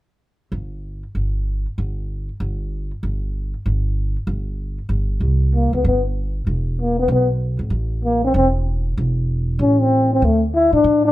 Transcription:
0.52 G1
1.15 G1
1.78 G1
2.40 G1
3.03 G1
3.66 G1
4.27 G1
4.89 G1
5.21 C2
5.55 A#3
5.73 C#2 B3
5.84 G1 B3
6.47 E1
6.81 A#3
6.99 B3
7.08 B1
7.12 B3
7.59 G#1
7.70 A1
8.05 A#3
8.25 C4
8.34 E1 C4
8.97 E1
9.59 A1 C#4
9.81 C4
10.13 C4
10.22 D2 A3
10.55 E4
10.72 A2 D4
10.84 A2
11.05 D4

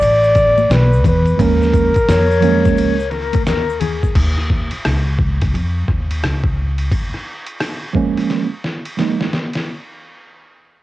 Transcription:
Already playing: D5
0.01 A1, ride, shaker
0.23 shaker
0.35 kick, snare, ride, shaker
0.58 high conga, shaker
0.70 B1 B4, snare, hi-hat pedal, ride, shaker
0.93 shaker
1.04 E2 B4, kick, ride, low conga, shaker
1.25 ride, shaker
1.37 D#2 F3 G#3 A#3 C#4 A#4, kick, ride, shaker
1.62 snare, shaker
1.74 kick, ride, shaker
1.94 muted upright bass stroke, kick, ride, shaker
2.08 F2 C#5, snare, hi-hat pedal, ride, shaker
2.31 shaker
2.40 F3 F#3 A#3 C#4, ride, low conga, shaker
2.48 G#3
2.65 kick, snare, ride, shaker
2.77 C#2, ride, shaker
3.00 shaker
3.11 A#4, snare, ride, shaker
3.33 kick, ride, high conga, shaker
3.46 D#2 A#4, snare, hi-hat pedal, ride, shaker
3.69 shaker
3.80 G#4, ride, low conga, shaker
4.03 kick, shaker
4.15 D#2, kick, crash, ride
4.38 cross-stick
4.50 kick
4.71 muted upright bass stroke, ride
4.85 C#2, cross-stick, hi-hat pedal, ride
5.19 kick
5.42 kick, cross-stick, ride
5.54 F2, ride
5.88 D#2, kick, cross-stick
6.11 ride
6.23 C#2, cross-stick, hi-hat pedal, ride
6.44 kick
6.78 ride
6.92 kick, ride
7.14 cross-stick
7.46 ride
7.60 cross-stick, hi-hat pedal, ride
7.93 F3 G#3 A#3 C#4, kick
8.17 cross-stick, ride
8.30 snare, ride
8.64 snare
8.85 ride
8.97 F3 G#3 A#3 D#4, snare, hi-hat pedal, ride
9.21 snare
9.33 snare
9.53 snare, ride

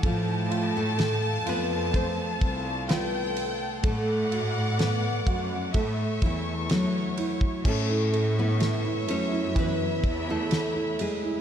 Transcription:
Already playing: A4
0.02 A2 F3 A3 F4 F5 G5 A5, kick, ride
0.50 F4, ride
0.77 A3 A4
0.98 A3, snare, ride
1.46 F2 B3 F4 B4, ride
1.93 A3 C4 C5 A5, kick, ride
2.41 C2, kick, ride
2.88 B3 F4 B4 G5, snare, ride
3.37 ride
3.83 A2 A3 A4 D5 F#5 D6, kick, ride
4.31 F#4, ride
4.79 A3 B3 B4, snare, ride
5.27 F#2 F#4, kick, ride
5.73 A2 A3 A4 C#5 E5 C#6, kick, ride
6.22 E2 E3 E4, kick, ride
6.70 F#3 A3 F#4 C#5, snare, ride
7.17 E4, ride
7.41 kick
7.64 A2 A3 C#4 C#5 E5 C#6, kick, crash
7.68 A4
7.89 E4
8.13 A3, ride
8.37 B3 E4 B4
8.60 A3, snare, ride
8.85 E4
9.08 F#2 A3 C#4 C#5, ride
9.32 E4
9.55 E3 B3 B4 B5, kick, ride
9.80 E4
10.03 E2, kick, ride
10.28 A3 E4 A4
10.51 snare, ride
10.74 E4
10.99 G#3 G#4, ride
11.23 E4

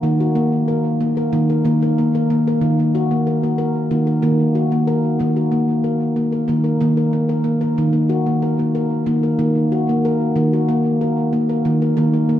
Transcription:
0.03 D#3 A#3
0.20 F#4
0.35 A#3
0.68 A#4
1.01 A#3
1.17 A#4
1.33 D#3 A#3
1.50 A#4
1.65 D#3 A#3
1.83 A#4
1.98 A#3
2.15 A#4
2.30 A#3
2.48 A#4
2.61 D#3
2.79 A#3
2.95 F#4
3.11 A#3
3.27 A#4
3.43 A#3
3.58 A#4
3.91 D#3 A#3
4.07 A#4
4.22 D#3 A#3
4.55 F#4
4.72 A#3
4.87 A#4
5.19 D#3 A#3
5.37 F#4
5.52 A#3
5.84 A#4
6.16 A#3
6.32 A#4
6.48 D#3 A#3
6.64 A#4
6.81 D#3 A#3
6.97 A#4
7.13 A#3
7.29 A#4
7.44 A#3
7.61 A#4
7.78 D#3
7.93 A#3
8.09 F#4
8.26 A#3
8.42 A#4
8.59 A#3
8.75 A#4
9.06 D#3 A#3
9.23 A#4
9.39 D#3 A#3
9.72 F#4
9.89 A#3
10.05 A#4
10.36 D#3 A#3
10.53 F#4
10.69 A#3
11.01 A#4
11.33 A#3
11.49 A#4
11.65 D#3 A#3
11.82 A#4
11.97 D#3 A#3
12.13 A#4
12.29 A#3

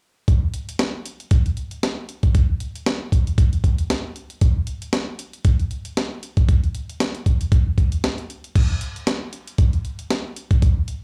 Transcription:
0.28 kick, closed hi-hat
0.54 closed hi-hat
0.69 closed hi-hat
0.79 snare, closed hi-hat
1.06 closed hi-hat
1.20 closed hi-hat
1.31 kick, closed hi-hat
1.46 closed hi-hat
1.57 closed hi-hat
1.71 closed hi-hat
1.83 snare, closed hi-hat
2.09 closed hi-hat
2.23 kick, closed hi-hat
2.35 kick, closed hi-hat
2.60 closed hi-hat
2.76 closed hi-hat
2.86 snare, closed hi-hat
3.12 kick, closed hi-hat
3.27 closed hi-hat
3.38 kick, closed hi-hat
3.53 closed hi-hat
3.64 kick, closed hi-hat
3.78 closed hi-hat
3.90 snare, closed hi-hat
4.16 closed hi-hat
4.30 closed hi-hat
4.41 kick, closed hi-hat
4.67 closed hi-hat
4.82 closed hi-hat
4.93 snare, closed hi-hat
5.19 closed hi-hat
5.33 closed hi-hat
5.45 kick, closed hi-hat
5.60 closed hi-hat
5.71 closed hi-hat
5.85 closed hi-hat
5.97 snare, closed hi-hat
6.23 closed hi-hat
6.37 kick, closed hi-hat
6.49 kick, closed hi-hat
6.64 closed hi-hat
6.75 closed hi-hat
6.90 closed hi-hat
7.00 snare, closed hi-hat
7.15 closed hi-hat
7.26 kick, closed hi-hat
7.41 closed hi-hat
7.52 kick, closed hi-hat
7.78 kick, closed hi-hat
7.92 closed hi-hat
8.04 snare, closed hi-hat
8.18 closed hi-hat
8.30 closed hi-hat
8.44 closed hi-hat
8.56 kick, closed hi-hat, crash
8.81 closed hi-hat
8.96 closed hi-hat
9.07 snare, closed hi-hat
9.33 closed hi-hat
9.47 closed hi-hat
9.58 kick, closed hi-hat
9.73 closed hi-hat
9.85 closed hi-hat
9.99 closed hi-hat
10.10 snare, closed hi-hat
10.36 closed hi-hat
10.51 kick, closed hi-hat
10.62 kick, closed hi-hat
10.88 closed hi-hat

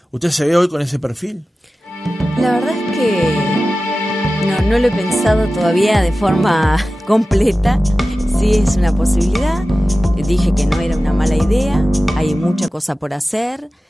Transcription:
1.86 G3 D4 A4
2.05 low conga
2.20 high conga, low conga
2.37 A3 B3 D4
2.41 F4
2.88 muted conga
3.07 high conga
3.23 low conga
3.55 A3 B3 D4 F4, muted conga
4.10 muted conga
4.25 low conga
4.58 kick
4.92 high conga, low conga
5.10 A3 B3 D4 F4
5.27 kick, low conga
5.61 muted conga
5.80 high conga
5.95 kick
6.28 A3 B3 D4 F4, low conga
6.49 muted conga
6.63 kick
7.31 G1 F3, kick, cabasa
7.51 cabasa
7.65 G3, high conga, low conga
7.85 cabasa
7.99 B3, kick, cross-stick, muted conga, cabasa
8.18 D1, cabasa
8.33 G1 F3
8.52 muted conga, high conga, cabasa
8.67 G3, kick, low conga, cabasa
8.87 cabasa
9.02 B3
9.20 muted conga, high conga, cabasa
9.35 F3, kick, cross-stick, cabasa
9.55 cabasa
9.69 G1 G3, low conga
9.89 cabasa
10.04 F3, kick, cabasa
10.23 low conga, cabasa
10.38 G3, low conga
10.58 cabasa
10.72 B3, kick, cross-stick, muted conga, low conga, cabasa
10.90 D1, cabasa
11.06 G1 F3
11.26 high conga, cabasa
11.40 G3, kick, cabasa
11.60 cabasa
11.74 B3, low conga
11.94 cabasa
12.08 F3, kick, cross-stick, cabasa
12.28 cabasa
12.43 G3
12.62 muted conga, cabasa

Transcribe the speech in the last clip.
¿Usted se ve hoy con ese perfil? La verdad es que no, no lo he pensado todavía de forma completa. Sí es una posibilidad. Dije que no era una mala idea. Hay mucha cosa por hacer.